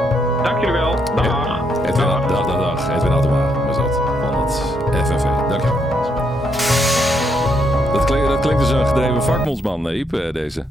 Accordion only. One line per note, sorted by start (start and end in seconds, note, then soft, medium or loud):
0.00 0.14 C#5 loud
0.14 0.68 B4 loud
0.66 1.21 A#4 medium
1.19 1.27 G#4 medium
1.26 1.34 A#4 medium
1.34 1.72 G#4 medium
1.70 1.96 A#4 medium
1.96 2.25 C#5 medium
2.24 2.48 B4 medium
2.51 2.79 D#5 medium
2.78 3.04 E5 medium
3.04 3.29 C#5 medium
3.30 3.53 C#5 medium
3.54 3.80 C#5 medium
3.79 4.29 B4 loud
4.34 4.88 A#4 medium
4.87 5.40 G#4 medium
5.39 5.62 A#4 medium
5.63 5.70 C#5 loud
5.70 5.77 B4 medium
5.77 5.91 C#5 medium
5.92 6.17 B4 medium
6.17 6.45 D#5 medium
6.44 6.70 E5 medium
6.69 7.17 C#5 medium
7.21 7.27 B4 medium
7.26 7.33 A#4 medium
7.32 7.45 B4 medium
7.44 7.52 C#5 loud
7.52 7.60 D#5 medium
7.59 8.98 C#5 loud
9.30 9.45 D#5 loud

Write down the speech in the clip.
Dank jullie wel. Dag. Edwin, dag. Dag, dag, dag. Edwin Automa was dat van het FNV. Dank je wel nogmaals. Dat klinkt, dat klinkt als een gedreven vakbondsman, eh, Iep, deze.